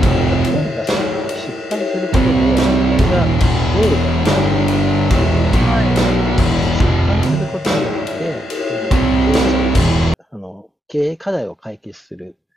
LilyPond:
<<
  \new Staff \with { instrumentName = "Distorted electric guitar" } { \clef bass \time 4/4 \key e \minor \tempo 4 = 71 <f, c f>8 r2 <c g c'>4 <e, b, e>8 | <e, b, e>4 <g, d g>4 <e, b, e>8 <b, fis b>4 <e, b, e>8 | <f, c f>8 r2 <c g c'>4 <e, b, e>8 | }
  \new Staff \with { instrumentName = "Distorted electric guitar" } { \clef bass \time 4/4 \key e \minor <f, c f>8 r2 <c g c'>4 <e, b, e>8 | <e, b, e>4 <g, d g>4 <e, b, e>8 <b, fis b>4 <e, b, e>8 | <f, c f>8 r2 <c g c'>4 <e, b, e>8 | }
  \new Staff \with { instrumentName = "Picked electric bass" } { \clef bass \time 4/4 \key e \minor f,,8 r2 c,4 e,,8 | e,,4 g,,4 e,,8 b,,4 e,,8 | f,,8 r2 c,4 e,,8 | }
  \new DrumStaff \with { instrumentName = "Drums" } \drummode { \time 4/4 <bd cymr>8 cymr8 <cymr sn>8 cymr8 cymr8 <bd cymr>8 <cymr sn>8 <bd cymr>8 | <cymc bd>8 cymr8 <cymr sn>8 cymr8 <bd cymr>8 <bd cymr>8 <cymr sn>8 <cymc bd>16 sn16 | bd8 cymr8 <cymr sn>8 cymr8 cymr8 <bd cymr>8 <cymr sn>8 <cymc bd>8 | }
>>